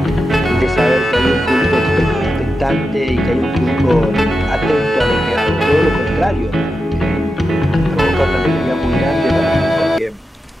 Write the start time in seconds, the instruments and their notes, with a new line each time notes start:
0.05 fretless electric bass F#1, clean electric guitar E3, reed electric piano A3 C#4 E4 G#4
0.18 clean electric guitar F#3
0.30 fretless electric bass E1, bass trombone A2, clean electric guitar E3 A3 C#4, alto saxophone A3 A4
0.41 bass trombone F#2, alto saxophone F#3, clean electric guitar A3 C#4
0.45 alto saxophone F#4
0.57 fretless electric bass F#1
0.76 bass trombone A2, clean electric guitar E3 A3 C#4, alto saxophone A3 A4
1.13 fretless electric bass E1, bass trombone B2, alto saxophone B3 B4
1.25 clean electric guitar E3 F#3 A3 C#4
1.47 bass trombone A2, alto saxophone A3 A4
1.61 fretless electric bass F#2, clean electric guitar E3
1.72 bass trombone A2, clean electric guitar E3 A3 C#4, alto saxophone A3 A4
1.86 fretless electric bass F#2, clean electric guitar C#3
1.97 fretless electric bass F#1, clean electric guitar E3, reed electric piano A3 C#4 E4 G#4
2.10 clean electric guitar F#3
2.20 fretless electric bass E1, clean electric guitar E3 A3 C#4
2.46 fretless electric bass F#1, reed electric piano A3 C#4 E4 G#4
2.69 clean electric guitar E3 A3 C#4, reed electric piano E4 G#4
2.80 reed electric piano E4 G#4
2.93 reed electric piano A3 C#4 E4 G#4
3.08 fretless electric bass E1
3.17 clean electric guitar E3 F#3 A3 C#4, reed electric piano C#5
3.30 reed electric piano A3 C#4 E4 G#4
3.42 clean electric guitar E3 C#4, reed electric piano F#5
3.55 fretless electric bass F#2, clean electric guitar E3
3.65 clean electric guitar E3 A3 C#4, reed electric piano A3 C#4 E4 G#4
3.79 fretless electric bass F#2, clean electric guitar C#3
3.89 fretless electric bass F#1, clean electric guitar E3, reed electric piano A3 C#4 E4 G#4
4.03 clean electric guitar F#3
4.14 fretless electric bass E1, bass trombone A2, clean electric guitar E3 A3 C#4
4.18 alto saxophone A3 A4
4.26 bass trombone F#2, clean electric guitar A3 C#4
4.30 alto saxophone F#3 F#4
4.40 fretless electric bass F#1
4.61 clean electric guitar E3 A3 C#4
4.65 bass trombone A2, alto saxophone A3 A4
5.00 fretless electric bass E1, bass trombone B2, alto saxophone B3 B4
5.10 clean electric guitar E3 F#3 A3 C#4
5.35 bass trombone A2, alto saxophone A3 A4
5.47 fretless electric bass F#2, clean electric guitar E3
5.58 bass trombone A2, clean electric guitar E3 A3 C#4, alto saxophone A4
5.62 alto saxophone A3
5.71 fretless electric bass F#2, clean electric guitar C#3
5.82 fretless electric bass F#1, clean electric guitar F#3, reed electric piano A3 C#4 E4 G#4
5.94 clean electric guitar F#3
6.06 fretless electric bass E1, clean electric guitar E3 A3 C#4
6.31 fretless electric bass F#1, reed electric piano A3 C#4 E4 G#4
6.53 clean electric guitar E3 A3 C#4, reed electric piano E4 G#4
6.67 reed electric piano E4 F#4
6.79 reed electric piano A3 C#4 E4 G#4
6.91 fretless electric bass E1
7.01 clean electric guitar E3 F#3 A3 C#4
7.14 reed electric piano A3 C#4 E4 G#4
7.38 fretless electric bass F#2, clean electric guitar E3
7.49 clean electric guitar E3 A3 C#4, reed electric piano A3 C#4 E4 G#4
7.62 fretless electric bass F#2, clean electric guitar C#3
7.73 fretless electric bass F#1, clean electric guitar E3, reed electric piano A3 C#4 E4 B4
7.86 clean electric guitar F#3
7.97 fretless electric bass E1, bass trombone A2, clean electric guitar E3 A3 C#4, alto saxophone A3 A4
8.13 bass trombone F#2, alto saxophone F#3 F#4
8.22 fretless electric bass F#1
8.45 clean electric guitar E3 A3 C#4, alto saxophone E3 E4
8.51 bass trombone E2
8.83 fretless electric bass E1
8.93 clean electric guitar E3 F#3 A3 C#4
9.29 fretless electric bass F#2, clean electric guitar E3
9.41 clean electric guitar E3 A3 C#4
9.53 fretless electric bass F#2, clean electric guitar C#3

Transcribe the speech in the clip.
de saber que hay un público expec- expectante y que hay un público mm, atento a lo que hago. Todo lo contrario, eh, provoca una alegría muy grande para mí porque